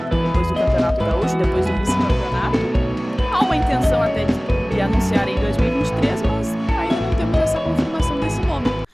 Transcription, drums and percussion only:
0.12 kick medium
0.12 closed hi-hat medium
0.25 snare soft
0.35 kick loud
0.35 closed hi-hat medium
0.56 snare soft
0.56 closed hi-hat medium
0.67 kick medium
0.67 snare soft
0.78 snare loud
0.78 closed hi-hat medium
0.89 kick medium
1.00 closed hi-hat medium
1.11 kick medium
1.22 closed hi-hat medium
1.44 kick medium
1.44 closed hi-hat medium
1.66 high tom medium
1.77 kick medium
1.89 snare medium
1.99 snare medium
2.10 kick loud
2.10 crash loud
2.10 crash medium
2.32 crash medium
2.53 snare loud
2.53 crash medium
2.75 kick medium
2.75 crash medium
2.97 crash medium
3.18 kick medium
3.18 crash medium
3.40 snare loud
3.40 crash medium
3.62 kick medium
3.62 crash medium
3.84 kick loud
3.84 crash medium
4.06 crash medium
4.28 snare loud
4.28 crash medium
4.50 kick medium
4.50 crash medium
4.72 crash medium
4.93 kick medium
4.93 crash medium
5.15 snare loud
5.15 crash medium
5.37 kick medium
5.37 crash medium
5.59 kick loud
5.59 crash medium
5.81 crash medium
6.02 snare loud
6.02 crash medium
6.25 kick medium
6.25 crash medium
6.46 crash medium
6.68 kick medium
6.68 crash medium
6.90 snare loud
6.90 crash medium
7.12 kick medium
7.12 crash medium
7.34 kick loud
7.34 crash medium
7.56 crash medium
7.78 snare loud
7.78 crash medium
8.00 kick medium
8.00 crash medium
8.22 crash medium
8.43 kick medium
8.43 crash medium
8.65 snare loud
8.65 crash medium

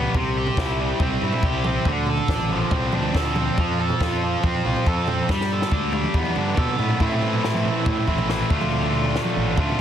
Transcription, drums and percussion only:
0.14 kick loud
0.14 floor tom medium
0.47 floor tom medium
0.57 kick loud
0.57 snare medium
1.00 kick loud
1.00 floor tom medium
1.11 floor tom medium
1.21 floor tom medium
1.33 floor tom medium
1.43 kick loud
1.64 floor tom medium
1.64 mid tom medium
1.85 kick loud
1.85 floor tom medium
2.06 floor tom medium
2.17 floor tom medium
2.28 kick loud
2.28 snare medium
2.39 floor tom medium
2.39 mid tom medium
2.49 mid tom medium
2.71 kick loud
2.71 floor tom medium
2.92 floor tom medium
2.92 mid tom medium
3.03 floor tom medium
3.15 kick loud
3.15 snare medium
3.36 floor tom medium
3.36 mid tom medium
3.58 kick loud
3.58 floor tom medium
3.90 floor tom medium
4.01 kick medium
4.01 snare medium
4.43 kick loud
4.43 floor tom medium
4.54 floor tom medium
4.65 floor tom medium
4.76 floor tom medium
4.86 kick loud
5.08 floor tom medium
5.08 mid tom medium
5.29 kick loud
5.29 snare medium
5.41 snare soft
5.62 snare soft
5.71 kick loud
5.71 high tom medium
5.92 high tom medium
6.03 mid tom medium
6.14 kick loud
6.25 mid tom medium
6.36 mid tom medium
6.57 kick loud
6.57 mid tom medium
6.68 floor tom medium
6.79 floor tom medium
6.90 floor tom medium
7.00 kick loud
7.00 floor tom medium
7.11 floor tom medium
7.22 floor tom medium
7.33 floor tom medium
7.44 snare medium
7.54 mid tom medium
7.65 floor tom medium
7.86 kick loud
7.86 floor tom medium
7.97 floor tom medium
8.07 kick medium
8.07 mid tom medium
8.18 floor tom medium
8.18 mid tom medium
8.29 snare medium
8.50 kick loud
8.61 floor tom medium
8.61 mid tom medium
8.72 floor tom medium
8.83 floor tom medium
8.93 floor tom medium
9.04 floor tom medium
9.16 snare medium
9.25 mid tom medium
9.36 floor tom medium
9.57 kick loud
9.57 floor tom medium
9.69 floor tom medium

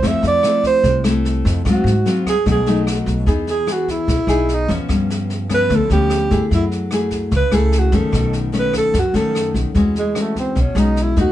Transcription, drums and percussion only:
0.03 kick medium
0.03 snare soft
0.23 snare soft
0.43 cross-stick medium
0.43 snare soft
0.63 kick soft
0.63 snare soft
0.84 kick medium
0.84 snare soft
1.04 cross-stick medium
1.04 snare soft
1.25 snare soft
1.45 kick soft
1.45 snare soft
1.65 kick medium
1.65 cross-stick medium
1.65 snare soft
1.87 snare soft
2.06 snare soft
2.26 kick soft
2.26 cross-stick medium
2.26 snare soft
2.46 kick medium
2.46 snare soft
2.67 snare soft
2.87 cross-stick medium
2.87 snare soft
3.07 kick soft
3.07 snare soft
3.27 kick medium
3.27 snare soft
3.47 snare soft
3.67 cross-stick medium
3.67 snare soft
3.88 kick soft
3.88 snare soft
4.08 kick medium
4.08 snare soft
4.28 cross-stick medium
4.28 snare soft
4.49 snare soft
4.69 kick soft
4.69 snare soft
4.89 kick medium
4.89 cross-stick medium
4.89 snare soft
5.10 snare soft
5.30 snare soft
5.50 kick soft
5.50 cross-stick medium
5.50 snare soft
5.70 kick medium
5.70 snare soft
5.90 snare soft
6.10 cross-stick medium
6.10 snare soft
6.31 kick soft
6.31 snare soft
6.51 kick medium
6.51 snare soft
6.71 snare soft
6.91 cross-stick medium
6.91 snare soft
7.11 kick soft
7.11 snare soft
7.31 kick medium
7.31 snare soft
7.52 cross-stick medium
7.52 snare soft
7.72 snare soft
7.92 kick soft
7.92 snare soft
8.13 kick medium
8.13 cross-stick medium
8.13 snare soft
8.33 snare soft
8.53 snare soft
8.73 kick soft
8.73 cross-stick medium
8.73 snare soft
8.94 kick medium
8.94 snare soft
9.15 snare soft
9.35 cross-stick medium
9.35 snare soft
9.55 kick soft
9.55 snare soft
9.75 kick medium
9.75 snare soft
9.96 snare soft
10.15 cross-stick medium
10.15 snare soft
10.36 kick soft
10.36 snare soft
10.56 kick medium
10.56 snare soft
10.77 cross-stick medium
10.77 snare soft
10.96 snare soft
11.17 kick soft
11.17 snare soft

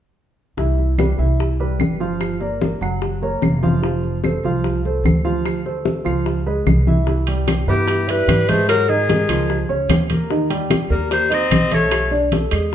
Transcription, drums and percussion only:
0.58 high bongo medium
0.58 high conga soft
0.78 high bongo soft
0.78 high conga soft
0.99 high bongo soft
0.99 high conga medium
0.99 claves medium
1.19 high conga soft
1.39 high bongo medium
1.39 high conga soft
1.59 high bongo soft
1.59 high conga soft
1.80 high bongo soft
1.80 low bongo medium
1.80 high conga medium
1.80 claves medium
2.01 high bongo soft
2.20 high bongo medium
2.20 high conga soft
2.20 claves medium
2.41 high bongo soft
2.41 high conga soft
2.61 high bongo medium
2.61 high conga medium
2.82 high conga soft
2.82 claves medium
3.02 high bongo medium
3.02 high conga soft
3.23 high bongo soft
3.23 high conga soft
3.42 high bongo soft
3.42 low bongo medium
3.42 high conga medium
3.42 claves medium
3.63 high bongo soft
3.63 high conga medium
3.83 high bongo medium
3.83 high conga soft
4.03 high bongo soft
4.03 high conga soft
4.24 high bongo soft
4.24 high conga medium
4.24 claves medium
4.44 high conga soft
4.64 high bongo medium
4.64 high conga soft
4.85 high bongo soft
4.85 high conga soft
5.05 high bongo soft
5.05 low bongo medium
5.05 high conga medium
5.05 claves medium
5.26 high bongo soft
5.45 high bongo medium
5.45 high conga soft
5.45 claves medium
5.66 high bongo soft
5.66 high conga soft
5.85 high bongo medium
5.85 high conga medium
6.06 high conga soft
6.06 claves medium
6.26 high bongo medium
6.26 high conga soft
6.47 high bongo soft
6.47 high conga soft
6.67 high bongo soft
6.67 low bongo medium
6.67 high conga medium
6.67 claves medium
6.87 high bongo soft
6.87 high conga medium
7.07 high bongo medium
7.07 high conga soft
7.27 high bongo soft
7.27 high conga soft
7.27 high timbale medium
7.48 high bongo medium
7.48 high conga medium
7.48 high timbale medium
7.48 claves medium
7.68 high conga soft
7.88 high bongo medium
7.88 high conga soft
7.88 high timbale medium
8.08 high bongo soft
8.08 high conga soft
8.08 high timbale medium
8.28 high bongo soft
8.28 low bongo medium
8.28 high conga medium
8.28 high timbale medium
8.28 claves medium
8.49 high bongo soft
8.49 high conga medium
8.49 high timbale medium
8.69 high bongo medium
8.69 high conga soft
8.69 high timbale medium
8.69 claves medium
8.89 high bongo soft
8.89 high conga soft
9.09 high bongo medium
9.09 high conga medium
9.09 high timbale medium
9.29 high conga soft
9.29 high timbale medium
9.29 claves medium
9.50 high bongo medium
9.50 high conga soft
9.70 high bongo soft
9.70 high conga soft
9.90 high bongo soft
9.90 low bongo medium
9.90 high conga medium
9.90 high timbale medium
9.90 low timbale medium
9.90 claves medium
10.10 high bongo soft
10.10 high conga medium
10.10 high timbale medium
10.31 high bongo medium
10.31 high conga soft
10.50 high bongo soft
10.50 high conga soft
10.50 high timbale medium
10.70 high bongo medium
10.70 high conga medium
10.70 high timbale medium
10.70 claves medium
10.91 high conga soft
11.11 high bongo medium
11.11 high conga soft
11.11 high timbale medium
11.31 high bongo soft
11.31 high conga soft
11.31 high timbale medium
11.51 high bongo soft
11.51 low bongo medium
11.51 high conga medium
11.51 high timbale medium
11.51 claves medium
11.71 high bongo soft
11.71 high conga medium
11.71 high timbale medium
11.91 high bongo medium
11.91 high timbale medium
11.91 claves medium
12.12 high bongo soft
12.12 high conga soft
12.32 high bongo medium
12.32 high conga medium
12.32 high timbale medium
12.51 high conga soft
12.51 high timbale medium
12.51 claves medium

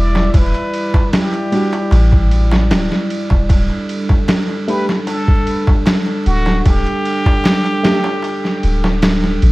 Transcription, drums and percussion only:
0.15 snare soft
0.15 darbuka tek medium
0.34 kick loud
0.34 ride medium
0.34 darbuka tek medium
0.54 ride soft
0.54 darbuka tek soft
0.74 ride medium
0.94 kick medium
0.94 darbuka tek medium
1.13 snare loud
1.13 ride medium
1.13 darbuka tek medium
1.33 ride soft
1.33 darbuka tek soft
1.52 ride medium
1.73 ride soft
1.73 darbuka tek medium
1.91 ride medium
1.91 darbuka tek medium
2.12 kick loud
2.12 darbuka tek soft
2.31 ride medium
2.51 snare medium
2.51 darbuka tek medium
2.71 snare loud
2.71 ride medium
2.71 darbuka tek medium
2.92 snare soft
2.92 darbuka tek soft
3.10 ride medium
3.30 kick medium
3.30 darbuka tek medium
3.49 kick loud
3.49 ride medium
3.49 darbuka tek medium
3.70 darbuka tek soft
3.89 ride medium
4.09 kick medium
4.09 darbuka tek medium
4.28 snare loud
4.28 ride medium
4.28 darbuka tek medium
4.49 darbuka tek soft
4.68 ride medium
4.89 snare soft
4.89 darbuka tek medium
5.07 ride medium
5.07 darbuka tek medium
5.28 kick loud
5.28 darbuka tek soft
5.47 ride medium
5.67 kick medium
5.67 darbuka tek medium
5.86 snare loud
5.86 ride medium
5.86 darbuka tek medium
6.06 darbuka tek soft
6.26 ride medium
6.46 snare soft
6.46 darbuka tek medium
6.65 kick loud
6.65 ride medium
6.65 darbuka tek medium
6.85 ride soft
6.85 darbuka tek soft
7.05 ride medium
7.26 kick medium
7.26 darbuka tek medium
7.44 snare loud
7.44 ride loud
7.44 darbuka tek medium
7.65 ride soft
7.65 darbuka tek soft
7.84 snare loud
7.84 ride medium
8.04 darbuka tek medium
8.22 ride medium
8.22 darbuka tek medium
8.44 snare soft
8.44 darbuka tek soft
8.63 ride medium
8.84 snare medium
8.84 darbuka tek medium
9.02 snare loud
9.02 ride medium
9.02 darbuka tek medium
9.24 snare soft
9.24 darbuka tek soft
9.42 ride medium

